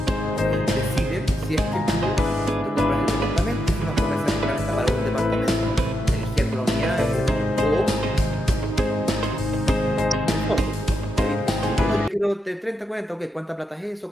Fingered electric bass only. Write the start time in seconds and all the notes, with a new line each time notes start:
0.08 G#1
0.39 G#1
0.68 G#1
0.98 G#1
1.28 G#1
1.58 G#2
1.88 G#1
2.18 G#1
2.78 G#1
3.08 G#1
3.38 G#1
3.68 G#1
3.98 G#2
4.28 G#1
4.58 G#1
4.88 A1
5.18 A1
5.48 A1
5.78 A1
6.08 A1
6.38 A2
6.68 A1
6.98 A1
7.28 G#1
7.58 G#1
7.88 G#1
8.18 G#1
8.48 G#1
8.78 G#2
9.08 G#1
9.38 G#1
9.68 G#1
9.98 G#1
10.28 G#1
10.58 G#1
10.88 G#1
11.18 G#2
11.48 G#1
11.78 G#1